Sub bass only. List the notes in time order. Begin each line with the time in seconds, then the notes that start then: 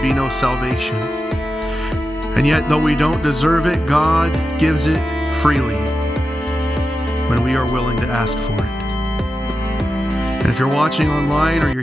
Already playing: F1
1.31 F1
1.61 F1
3.74 D2
4.04 D2
6.16 D2
6.46 D2
7.68 D1
8.58 A1
11.01 A1
11.31 A1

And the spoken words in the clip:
be no salvation. And yet, though we don't deserve it, God gives it freely when we are willing to ask for it. And if you're watching online or you're